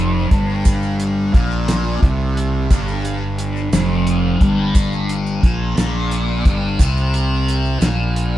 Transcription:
0.00 0.27 F1 medium
0.00 0.30 F2 medium
0.31 1.30 G1 medium
0.31 1.33 G2 medium
0.31 kick medium
0.31 closed hi-hat medium
0.65 kick medium
0.65 closed hi-hat medium
0.65 maracas medium
0.82 maracas soft
1.00 closed hi-hat medium
1.33 1.98 A#1 medium
1.33 2.01 A#2 medium
1.33 kick loud
1.33 closed hi-hat medium
1.33 maracas soft
1.51 maracas soft
1.68 snare loud
1.68 closed hi-hat loud
1.68 maracas medium
2.02 2.66 C2 medium
2.02 2.69 C3 loud
2.02 kick medium
2.02 closed hi-hat medium
2.37 closed hi-hat medium
2.70 3.69 G1 medium
2.70 3.72 G2 loud
2.70 kick loud
2.70 closed hi-hat medium
2.70 maracas medium
2.88 maracas soft
3.05 closed hi-hat medium
3.39 closed hi-hat medium
3.39 maracas soft
3.56 maracas soft
3.73 4.37 F1 medium
3.73 4.40 F2 medium
3.73 snare loud
3.73 closed hi-hat medium
3.73 maracas medium
4.07 closed hi-hat medium
4.41 5.39 G1 medium
4.41 5.43 G2 medium
4.41 kick loud
4.41 closed hi-hat medium
4.75 kick medium
4.75 closed hi-hat medium
4.75 maracas medium
4.92 maracas soft
5.09 closed hi-hat medium
5.26 maracas soft
5.43 5.75 A#1 loud
5.43 5.77 A#2 medium
5.43 kick loud
5.43 closed hi-hat medium
5.43 maracas soft
5.77 6.42 A#1 medium
5.77 6.45 A#2 medium
5.77 snare loud
5.77 closed hi-hat loud
5.77 maracas medium
6.11 closed hi-hat medium
6.11 maracas soft
6.45 6.77 G1 medium
6.45 6.79 G2 medium
6.45 kick loud
6.45 closed hi-hat medium
6.45 maracas soft
6.79 7.78 C2 medium
6.79 7.81 C3 medium
6.79 kick medium
6.79 closed hi-hat medium
6.79 maracas loud
6.97 maracas soft
7.14 closed hi-hat medium
7.48 closed hi-hat medium
7.65 maracas soft
7.81 8.37 A#1 medium
7.81 8.37 A#2 medium
7.81 snare loud
7.81 closed hi-hat loud
7.81 maracas medium
8.16 closed hi-hat medium

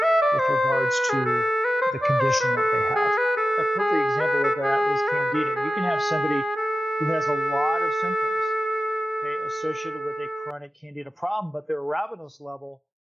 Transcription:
0.03 0.21 E5 loud
0.22 0.40 D5 medium
0.39 0.74 C5 medium
0.72 1.11 B4 medium
1.10 1.25 G#4 medium
1.26 1.66 A4 medium
1.65 1.81 B4 medium
1.82 1.90 C5 medium
2.02 2.22 D5 medium
2.20 2.38 C5 medium
2.41 2.56 B4 medium
2.57 2.95 A4 medium
2.96 3.19 G#4 medium
3.18 3.37 B4 medium
3.37 3.77 A4 medium
3.79 4.22 G#4 medium
4.20 4.41 B4 medium
4.44 4.53 A4 medium
4.63 5.10 G#4 medium
5.08 5.31 B4 medium
5.34 5.56 A4 medium
5.56 6.55 G#4 medium
6.57 10.51 A4 medium

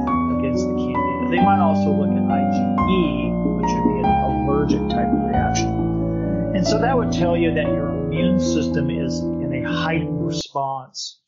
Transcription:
0.00 0.10 F#3 soft
0.00 0.10 B3 soft
0.00 0.10 C#4 soft
0.07 1.35 E2 soft
0.07 0.95 C#6 medium
0.32 0.66 D4 soft
0.54 0.87 F#3 soft
0.76 1.09 B3 soft
0.95 1.17 C#4 soft
0.95 1.38 B5 medium
1.20 1.40 B3 soft
1.37 2.74 G2 soft
1.37 2.29 G5 medium
1.63 1.98 D4 soft
1.86 2.21 F3 soft
2.08 2.45 B3 soft
2.30 2.54 C#4 soft
2.30 2.76 F5 medium
2.56 2.77 B3 soft
2.78 4.05 A#1 soft
2.78 3.65 C6 medium
3.02 3.35 D4 soft
3.23 3.56 F3 soft
3.45 3.78 G#3 soft
3.63 3.86 A#3 soft
3.63 4.06 A#5 medium
3.85 4.06 G#3 soft
4.04 5.31 C#2 soft
4.04 4.90 G5 medium
4.28 4.62 D#4 soft
4.50 4.83 F3 soft
4.70 5.04 G#3 soft
4.90 5.13 A#3 soft
4.90 5.34 F5 medium
5.13 5.35 G#3 soft
5.33 8.14 A1 soft
5.33 6.68 F#5 medium
5.56 5.92 E4 soft
5.79 6.14 E3 soft
6.00 6.36 C#4 soft
6.22 6.45 D4 soft
6.45 6.82 C#4 soft
6.66 7.06 E3 soft
6.66 7.64 E5 medium
6.91 7.30 E2 soft
7.18 7.56 E4 soft
7.43 7.67 D4 soft
7.65 8.07 E4 soft
7.65 8.17 C#5 medium
7.94 8.18 G#4 soft
8.16 10.41 E2 soft
8.16 10.41 C5 medium
8.45 8.84 E4 soft
8.71 9.09 E3 soft
8.95 9.33 D4 soft
9.20 9.43 E4 soft
9.43 9.83 D4 soft
9.70 10.10 E3 soft
9.94 10.36 D3 soft
10.20 10.41 E4 soft

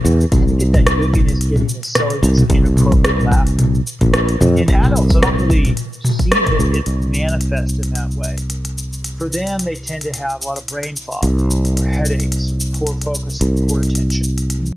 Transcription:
0.05 0.24 E2 medium
0.05 shaker medium
0.21 shaker soft
0.32 1.62 C2 loud
0.32 kick loud
0.32 closed hi-hat medium
0.32 mid tom medium
0.32 shaker soft
0.48 shaker soft
0.60 shaker medium
0.74 kick loud
0.74 closed hi-hat soft
0.74 mid tom medium
0.74 shaker soft
0.87 cross-stick loud
0.87 closed hi-hat medium
0.87 shaker soft
1.02 shaker soft
1.14 kick loud
1.14 mid tom medium
1.14 shaker medium
1.29 closed hi-hat soft
1.29 shaker soft
1.41 closed hi-hat medium
1.41 shaker soft
1.56 mid tom medium
1.56 shaker soft
1.69 shaker medium
1.83 closed hi-hat soft
1.83 shaker soft
1.95 cross-stick medium
1.95 closed hi-hat medium
1.95 mid tom medium
1.95 shaker soft
2.10 closed hi-hat soft
2.10 shaker soft
2.23 2.42 C2 medium
2.23 shaker medium
2.38 mid tom medium
2.38 shaker soft
2.50 3.80 C2 loud
2.50 kick loud
2.50 closed hi-hat medium
2.50 shaker soft
2.66 shaker soft
2.77 mid tom medium
2.77 shaker medium
2.92 kick loud
2.92 closed hi-hat soft
2.92 shaker soft
3.05 cross-stick loud
3.05 closed hi-hat medium
3.05 shaker soft
3.19 mid tom medium
3.19 shaker soft
3.32 kick loud
3.32 shaker medium
3.47 closed hi-hat soft
3.47 shaker soft
3.59 closed hi-hat medium
3.59 mid tom medium
3.59 shaker soft
3.75 shaker soft
3.87 shaker medium
4.01 4.35 A#1 medium
4.01 kick medium
4.01 closed hi-hat soft
4.01 mid tom medium
4.01 shaker soft
4.14 cross-stick loud
4.14 closed hi-hat medium
4.14 shaker soft
4.29 closed hi-hat medium
4.29 shaker soft
4.41 4.60 F2 loud
4.41 mid tom medium
4.41 shaker medium
4.57 shaker soft
4.68 5.71 C2 loud
4.68 kick loud
4.68 closed hi-hat medium
4.68 shaker soft
4.83 mid tom medium
4.83 shaker soft
4.96 shaker medium
5.10 kick loud
5.10 closed hi-hat soft
5.10 shaker soft
5.23 cross-stick loud
5.23 closed hi-hat medium
5.23 mid tom medium
5.23 shaker soft
5.39 shaker soft
5.50 kick loud
5.50 shaker medium
5.65 closed hi-hat soft
5.65 mid tom medium
5.65 shaker soft
5.77 closed hi-hat medium
5.77 shaker soft
5.93 shaker soft
6.05 mid tom medium
6.05 shaker medium
6.19 kick medium
6.19 closed hi-hat soft
6.19 shaker soft
6.32 cross-stick loud
6.32 closed hi-hat medium
6.32 shaker soft
6.47 kick medium
6.47 closed hi-hat soft
6.47 mid tom medium
6.47 shaker soft
6.59 6.79 C#2 medium
6.59 shaker medium
6.74 closed hi-hat soft
6.74 shaker soft
6.86 11.20 C2 medium
6.86 closed hi-hat medium
6.86 shaker soft
7.02 shaker soft
7.14 shaker medium
7.29 closed hi-hat soft
7.29 shaker soft
7.41 closed hi-hat medium
7.41 shaker soft
7.57 shaker soft
7.69 shaker medium
7.83 closed hi-hat soft
7.83 shaker soft
7.95 closed hi-hat medium
7.95 shaker soft
8.11 shaker soft
8.24 shaker medium
8.38 closed hi-hat soft
8.38 shaker soft
8.50 closed hi-hat medium
8.50 shaker soft
8.65 closed hi-hat soft
8.65 shaker soft
8.78 shaker medium
8.93 shaker soft
9.04 closed hi-hat medium
9.04 shaker soft
9.20 shaker soft
9.33 shaker medium
9.47 closed hi-hat soft
9.47 shaker soft
9.59 closed hi-hat medium
9.59 shaker soft
9.75 shaker soft
9.87 shaker medium
10.01 closed hi-hat soft
10.01 shaker soft
10.14 closed hi-hat medium
10.14 shaker soft
10.30 shaker soft
10.42 shaker medium
10.56 closed hi-hat soft
10.56 shaker soft
10.68 closed hi-hat medium
10.68 shaker soft
10.83 closed hi-hat soft
10.83 shaker soft
10.96 shaker medium
11.12 shaker soft
11.23 13.38 C2 medium
11.23 closed hi-hat medium
11.23 shaker soft
11.39 shaker soft
11.51 shaker medium
11.65 closed hi-hat soft
11.65 shaker soft
11.77 closed hi-hat medium
11.77 shaker soft
11.93 shaker soft
12.05 shaker medium
12.20 closed hi-hat soft
12.20 shaker soft
12.32 closed hi-hat medium
12.32 shaker soft
12.48 shaker soft
12.60 shaker medium
12.74 closed hi-hat soft
12.74 shaker soft
12.87 closed hi-hat medium
12.87 shaker soft
13.01 closed hi-hat soft
13.01 shaker soft
13.15 shaker medium
13.30 shaker soft
13.41 14.73 C2 medium
13.41 closed hi-hat medium
13.41 shaker soft
13.57 shaker soft
13.69 shaker medium
13.83 closed hi-hat soft
13.83 shaker soft
13.95 closed hi-hat medium
13.95 shaker soft
14.10 closed hi-hat soft
14.10 shaker soft
14.24 shaker medium
14.38 closed hi-hat soft
14.38 shaker soft
14.50 closed hi-hat medium
14.50 shaker soft
14.66 shaker soft

